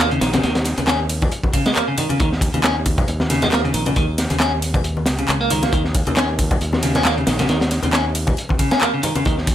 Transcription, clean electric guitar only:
0.11 0.19 C#3 medium
0.21 0.30 D#3 medium
0.34 0.41 C#3 loud
0.43 0.52 D#3 medium
0.78 0.82 C#3 medium
0.87 0.99 C#4 medium
1.53 1.65 C#3 loud
1.66 1.70 G#3 loud
1.76 1.85 A#3 medium
1.88 1.95 C#3 medium
1.98 2.07 D#3 medium
2.10 2.17 C#3 loud
2.20 2.29 D#3 medium
2.54 2.58 C#3 medium
2.64 2.76 C#4 medium
3.30 3.42 C#3 loud
3.42 3.47 G#3 loud
3.52 3.61 A#3 medium
3.64 3.72 C#3 medium
3.74 3.83 D#3 medium
3.87 3.94 C#3 loud
3.96 4.05 D#3 medium
4.30 4.35 C#3 medium
4.40 4.52 C#4 medium
5.19 5.27 C#3 medium
5.29 5.38 C#3 medium
5.41 5.50 A#3 loud
5.51 5.62 D#3 loud
5.63 5.72 A#3 medium
5.73 5.82 D#3 medium
6.07 6.11 C#3 medium
6.17 6.28 C#4 medium
6.83 6.95 C#3 loud
6.95 7.03 C#4 loud
7.05 7.14 A#3 medium
7.17 7.24 C#3 medium
7.27 7.36 D#3 medium
7.39 7.47 C#3 loud
7.49 7.58 D#3 medium
7.84 7.88 C#3 medium
7.93 8.05 C#4 medium
8.59 8.71 C#3 loud
8.71 8.79 C#4 loud
8.82 8.91 A#3 medium
8.94 9.01 C#3 medium
9.04 9.13 D#3 medium
9.16 9.23 C#3 loud
9.26 9.35 D#3 medium

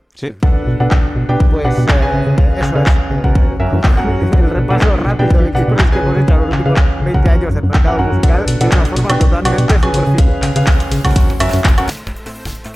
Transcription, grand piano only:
0.43 0.77 D4 medium
0.43 0.77 A4 medium
0.43 0.77 B4 medium
0.43 0.77 F#5 medium
0.80 1.26 D4 medium
0.80 1.26 A4 medium
0.80 1.26 B4 medium
0.80 1.26 F#5 medium
1.29 1.56 D4 medium
1.29 1.56 G4 medium
1.29 1.56 B4 medium
1.29 1.56 G5 medium
1.65 1.82 D4 medium
1.65 1.82 G4 medium
1.65 1.82 B4 medium
1.65 1.82 F#5 medium
2.02 2.35 C#4 medium
2.02 2.35 G#4 medium
2.02 2.35 B4 medium
2.02 2.35 G#5 loud
2.38 2.72 C#4 medium
2.38 2.72 G#4 medium
2.38 2.72 B4 medium
2.38 2.72 F5 medium
2.75 3.21 C#4 medium
2.75 3.21 G#4 medium
2.75 3.21 B4 medium
2.75 3.21 F5 medium
3.24 3.51 C#4 medium
3.24 3.51 F#4 medium
3.24 3.51 A#4 medium
3.24 3.51 F#5 medium
3.60 3.77 C#4 medium
3.60 3.77 F#4 medium
3.60 3.77 A#4 medium
3.60 3.77 E5 medium
3.97 4.30 C#4 medium
3.97 4.30 F#4 medium
3.97 4.30 A#4 medium
3.97 4.30 F#5 loud
4.33 4.67 D4 medium
4.33 4.67 A4 medium
4.33 4.67 B4 medium
4.33 4.67 F#5 medium
4.70 5.16 D4 medium
4.70 5.16 A4 medium
4.70 5.16 B4 medium
4.70 5.16 F#5 medium
5.19 5.46 D4 medium
5.19 5.46 G4 medium
5.19 5.46 B4 medium
5.19 5.46 G5 medium
5.55 5.72 D4 medium
5.55 5.72 G4 medium
5.55 5.72 B4 medium
5.55 5.72 F#5 medium
5.92 6.25 C#4 medium
5.92 6.25 G#4 medium
5.92 6.25 B4 medium
5.92 6.25 G#5 loud
6.28 6.62 C#4 medium
6.28 6.62 G#4 medium
6.28 6.62 B4 medium
6.28 6.62 F5 medium
6.65 7.11 C#4 medium
6.65 7.11 G#4 medium
6.65 7.11 B4 medium
6.65 7.11 F5 medium
7.14 7.41 C#4 medium
7.14 7.41 F#4 medium
7.14 7.41 A#4 medium
7.14 7.41 F#5 medium
7.87 7.97 C#4 medium
7.87 7.97 F#4 medium
7.87 7.97 A#4 medium
7.87 7.97 F#5 medium
7.99 8.21 C#4 medium
7.99 8.21 F#4 medium
7.99 8.21 A#4 medium
7.99 8.21 F#5 medium
8.23 8.58 D4 medium
8.23 8.58 A4 medium
8.23 8.58 B4 medium
8.23 8.58 F#5 medium
8.61 9.06 D4 medium
8.61 9.06 A4 medium
8.61 9.06 B4 medium
8.61 9.06 F#5 medium
9.09 9.36 D4 medium
9.09 9.36 G4 medium
9.09 9.36 B4 medium
9.09 9.36 G5 medium
9.45 9.63 D4 medium
9.45 9.63 G4 medium
9.45 9.63 B4 medium
9.45 9.63 F#5 medium
9.83 10.16 C#4 medium
9.83 10.16 G#4 medium
9.83 10.16 B4 medium
9.83 10.16 G#5 loud
10.18 10.53 C#4 medium
10.18 10.53 G#4 medium
10.18 10.53 B4 medium
10.18 10.53 F5 medium
10.56 11.01 C#4 medium
10.56 11.01 G#4 medium
10.56 11.01 B4 medium
10.56 11.01 F5 medium
11.05 11.31 C#4 medium
11.05 11.31 F#4 medium
11.05 11.31 A#4 medium
11.05 11.31 F#5 medium
11.40 11.58 C#4 medium
11.40 11.58 F#4 medium
11.40 11.58 A#4 medium
11.40 11.58 E5 medium
11.78 11.90 C#4 medium
11.78 11.90 F#4 medium
11.78 11.90 A#4 medium
11.78 11.90 F#5 loud

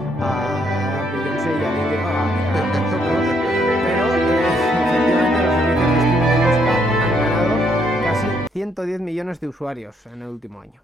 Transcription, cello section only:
0.18 0.41 D4 medium
0.42 0.66 G4 loud
0.66 0.74 B4 loud
0.90 1.13 A4 medium
1.13 1.36 G4 loud
1.35 1.59 E4 loud
1.58 1.82 F#4 loud
1.82 2.05 E4 loud
2.05 2.28 D4 loud
2.28 2.51 B3 loud
2.52 2.75 C4 loud
2.74 2.98 D4 loud
2.98 3.46 E4 loud
3.46 3.69 B4 loud
3.69 3.92 A4 loud
3.93 4.16 G4 loud
4.15 4.39 E4 loud
4.39 4.62 F#4 loud
4.61 4.84 E4 loud
4.84 5.76 D#4 loud
5.76 5.98 D4 loud
5.98 6.21 A4 loud
6.20 6.43 D5 loud
6.43 6.66 C5 loud
6.66 6.74 B4 loud
6.89 7.11 A4 loud
7.11 7.57 D4 loud
7.57 7.80 D5 loud
7.80 8.03 C5 loud
8.02 8.10 B4 loud
8.25 8.33 G4 loud

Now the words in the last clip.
a Beyoncé y a Lady Gaga que a nosotros, pero eh, efectivamente los servicios de streaming de música han ganado casi 110 millones de usuarios en el último año.